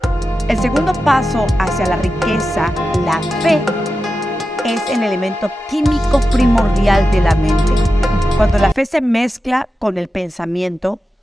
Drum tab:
CC |----------------|----------------|----------------|----------------|
HH |x-x-x-x-x-x---x-|x-x-x-x-x-x---x-|x-x-x-x-x-x---x-|x-x-x-x---------|
TB |----------------|----------------|---x-x----------|---x-x----------|
SD |o-------o-------|--o-----o-------|--------o-------|--o-------------|
T2 |------o-o-------|------o--o------|------o-o-------|------o---------|
BD |o---------------|o-----o------o--|o---------------|o-----o---------|

CC |x---------------|----------------|
HH |x-x-x-x-x-x---x-|x-x-x-x-x-x---x-|
TB |---x-x----------|---x-x-----x----|
SD |--------o-------|--------o-------|
T2 |------o-o-------|---------o------|
BD |o---------------|o-----o------o--|